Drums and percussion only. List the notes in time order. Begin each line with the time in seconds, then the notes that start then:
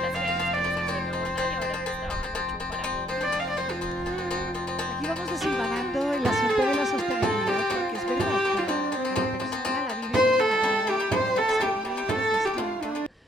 6.25 frame drum
6.62 frame drum
6.73 frame drum
6.98 frame drum
7.22 frame drum
7.47 frame drum
7.59 frame drum
7.71 frame drum
8.19 frame drum
8.56 frame drum
8.68 frame drum
8.93 frame drum
9.17 frame drum
9.41 frame drum
9.53 frame drum
9.66 frame drum
10.14 frame drum
10.51 frame drum
10.62 frame drum
10.87 frame drum
11.11 frame drum
11.37 frame drum
11.49 frame drum
11.60 frame drum
12.09 frame drum
12.46 frame drum
12.58 frame drum
12.82 frame drum